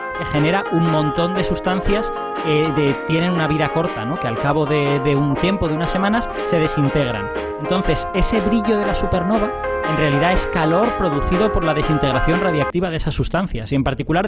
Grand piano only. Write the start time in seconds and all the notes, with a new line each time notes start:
Already playing: A#2
0.15 C4 F4 G#4 C5
0.35 C4 F4 G#4 C5
0.66 C4 F4 G#4 D#5
0.85 C4 F4 G#4 D#5
1.16 C4 F4 G#4 C5
1.36 C4 F4 G#4 C5
1.66 C4 F4 G#4 C5
1.85 A#2 A#3 C#4 F4 A#4
2.16 A#3 C#4 F4 C#5
2.36 A#3 C#4 F4 A#4
2.66 A#3 C#4 F4 A#4
2.86 A#3 C#4 F4 A#4
3.16 A#3 C#4 F4 A#4
3.37 A#3 C#4 F4 A#4
3.66 A#2 A#3 D#4 G4 A#4
4.16 A#3 D#4 G4 C5
4.35 A#3 D#4 G4 C#5
4.66 A#3 D#4 G4 A#4
4.85 A#3 D#4 G4 A#4
5.15 A#3 D#4 G4 A#4
5.36 A#3 D#4 G4 C5
5.65 A#3 D#4 G4 A#4
5.85 A#2 C4 D#4 G#4 C5
6.15 C4 D#4 G#4 C5
6.33 C4 D#4 G#4 C5
6.62 C4 D#4 G#4 C5
6.83 C4 D#4 G#4 C5
7.13 C4 D#4 G#4 A#4
7.35 C4 D#4 G#4 C5
7.64 C4 D#4 G#4 D#5
7.84 A#2 C4 F4 G#4 C5
8.13 C4 F4 G#4 A#4
8.32 C4 F4 G#4 C5
8.64 C4 F4 G#4 D#5 G#5
8.82 C4 F4 G#4 C5 F5
9.13 C4 F4 G#4 D#5 F5
9.32 C4 F4 G#4 D#5 F5
9.63 C4 F4 G#4 C5
9.83 G#2 C4 D#4 G#4 C5 D#5
10.12 C4 D#4 G#4 C5 F#5
10.32 C4 D#4 G#4 C5 D#5
10.62 C4 D#4 G#4 C5 D#5
10.83 C4 D#4 G#4 C5 D#5
11.13 C4 D#4 G#4 C5 D#5
11.33 C4 D#4 G#4 C5 D#5
11.64 C4 D#4 G#4 C5 D#5
11.82 C4 F4 G#4 C5 F5
12.12 C4 F4 G#4 C5 F5
12.31 C4 F4 G#4 C5 F5
12.61 C4 F4 G#4 C5 G#5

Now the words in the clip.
que genera un montón de sustancias tienen una vida corta, ¿no? que al cabo de, de, un tiempo, de unas semanas, se desintegran. Entonces, ese brillo de la supernova en realidad es calor producido por la desintegración radiactiva de esas sustancias, y en particular